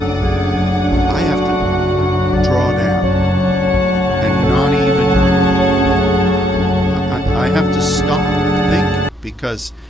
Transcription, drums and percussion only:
0.21 taiko
0.92 taiko
1.62 taiko
2.32 taiko
3.03 taiko
3.73 taiko
4.44 taiko
5.14 taiko
5.85 taiko
6.56 taiko
7.26 taiko
7.97 taiko
8.68 taiko

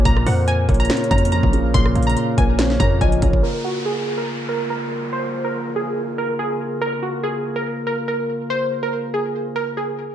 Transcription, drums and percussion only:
0.05 kick, closed hi-hat
0.17 cross-stick
0.26 cross-stick, open hi-hat
0.48 closed hi-hat
0.69 kick, closed hi-hat
0.74 closed hi-hat
0.80 closed hi-hat
0.85 closed hi-hat
0.90 snare, closed hi-hat
0.97 closed hi-hat
1.04 closed hi-hat
1.11 kick, closed hi-hat
1.18 closed hi-hat
1.25 closed hi-hat
1.32 closed hi-hat
1.43 kick
1.53 closed hi-hat
1.74 kick, closed hi-hat
1.86 cross-stick
1.95 closed hi-hat, open hi-hat
2.02 closed hi-hat
2.10 closed hi-hat
2.17 closed hi-hat
2.38 kick, closed hi-hat
2.59 snare, closed hi-hat
2.70 snare
2.80 kick, closed hi-hat
3.01 kick, closed hi-hat
3.12 closed hi-hat
3.22 kick, closed hi-hat
3.33 kick

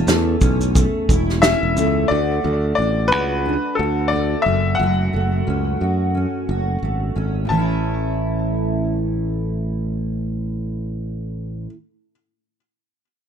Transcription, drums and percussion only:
0.08 snare, shaker
0.41 kick, shaker
0.61 shaker
0.75 kick, shaker
1.09 kick, shaker
1.29 snare
1.43 snare, shaker
1.77 shaker

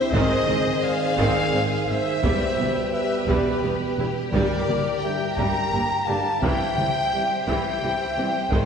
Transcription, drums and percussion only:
0.13 taiko
0.49 taiko mid
1.19 taiko
2.24 taiko
2.58 taiko mid
3.28 taiko
4.33 taiko
4.68 taiko mid
5.38 taiko
6.43 taiko
6.78 taiko mid
7.48 taiko
8.52 taiko

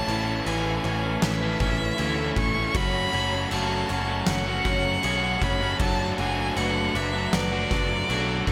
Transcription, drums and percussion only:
0.08 crash
0.46 crash
0.84 crash
1.22 snare, crash
1.60 kick, crash
1.98 crash
2.36 kick, crash
2.75 kick, crash
3.13 crash
3.51 crash
3.89 crash
4.27 snare, crash
4.65 kick, crash
5.03 crash
5.42 kick, crash
5.79 kick, crash
6.18 crash
6.56 crash
6.95 crash
7.33 snare, crash
7.71 kick, snare, crash
8.10 crash
8.47 kick, crash

